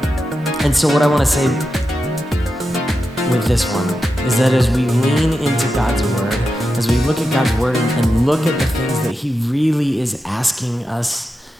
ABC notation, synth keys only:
X:1
M:4/4
L:1/16
Q:1/4=105
K:Ebdor
V:1 name="Synth keys"
[B,DEG]2 z [B,DEA]2 z [B,DEG]2 z [B,DEG]2 z2 [B,DEG]2 z | [=A,CEF]2 z [A,CEF]2 z [A,CEF]2 z [A,CEF]2 z2 [A,CEF] [_A,B,DF]2- | [A,B,DF]2 z [A,B,DE]2 z [A,B,DF]2 z [A,B,DF]2 z2 [A,B,DE]2 z | [B,DEGB]2 z [B,DEGB]2 z [B,DEGc]3 z2 [B,DEGB] z [B,DEGB]2 z |]